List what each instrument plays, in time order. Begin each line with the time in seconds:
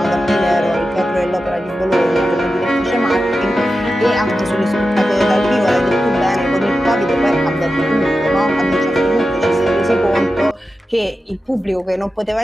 0.04 grand piano C#2 C#3 G#3 C#4 F4 G#4
0.28 grand piano G#3 C#4 F4 G#4
0.51 grand piano G#3 C#4 F4 G#4
0.74 grand piano G#3 C#4 F4 A#4
0.98 grand piano G#3 C#4 F4 G#4
1.22 grand piano G#4 F5
1.46 grand piano D#5
1.69 grand piano F4 C#5
1.92 grand piano F#1 F#2 A#3 C#4 F4 F#4 A#4
2.15 grand piano A#3 C#4 F4 F#4 A#4
2.39 grand piano A#3 C#4 F4 F#4 A#4
2.63 grand piano A#3 C#4 F4 F#4 A#4, cello C#4
2.86 grand piano A#3 C#4 F4 F#4 A#4, cello C#4
3.10 grand piano A#3 C#4 F4 F#4 A#4, cello A#3
3.33 grand piano A#3 C#4 F4 F#4 A#4, cello B3
3.56 grand piano G#1 G#2 G#3 B3 D#4 G#4 B4
3.82 cello B3
4.03 grand piano G#3 B3 D#4 G#4 B4
4.27 cello F#3, grand piano G#3 B3 D#4 G#4 B4
4.50 grand piano G#3 B3 D#4 G#4 C#5, cello G#3
4.73 grand piano G#3 B3 D#4 G#4 B4
4.96 grand piano G#3 B3 D#4 G#4 B4
5.20 grand piano G#3 B3 D#4 G#4 B4
5.44 grand piano G#3 B3 D#4 G#4 B4
5.68 grand piano C#2 C#3 B3 C#4 F4 G#4 B4
5.91 grand piano B3 C#4 F4 G#4 A#4
6.14 grand piano B3 C#4 F4 G#4 C#5
6.38 grand piano B3 C#4 F4 G#4 B4, cello C#4
6.61 grand piano B3 C#4 F4 G#4 A#4, cello C#4
6.85 grand piano B3 C#4 F4 G#4 B4, cello B3
7.09 grand piano B3 C#4 F4 G#4 A#4, cello C#4
7.32 grand piano D#2 D#3 A#3 C#4 D#4 F#4 A#4
7.58 cello C#4
7.79 grand piano A#3 C#4 D#4 F#4 C#5
8.02 grand piano A#3 C#4 D#4 F#4 G#4, cello D#4
8.25 grand piano A#3 C#4 D#4 F#4 C#5, cello C#4
8.49 grand piano A#3 C#4 D#4 F#4 A#4
8.72 grand piano A#3 C#4 D#4 F#4 C#5
8.96 grand piano A#3 C#4 D#4 F#4 A#4
9.19 grand piano A#3 C#4 D#4 F#4 C#5
9.43 grand piano F#1 F#2 A#3 C#4 F4 F#4 A#4
9.66 grand piano A#3 C#4 F4 F#4 C#5
9.90 grand piano A#3 C#4 F4 F#4 A#4
10.13 grand piano A#3 C#4 F4 F#4 A#4, cello C#4
10.37 grand piano A#3 C#4 F4 F#4 A#4, cello C#4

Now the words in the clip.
ad aprile ero al teatro dell'opera di Bologna come direttrice marketing e anche sullo spettacolo dal vivo, l'hai detto bene, con il covid poi è cambiato tutto, no? ad un certo punto ci si è resi conto che il pubblico che non poteva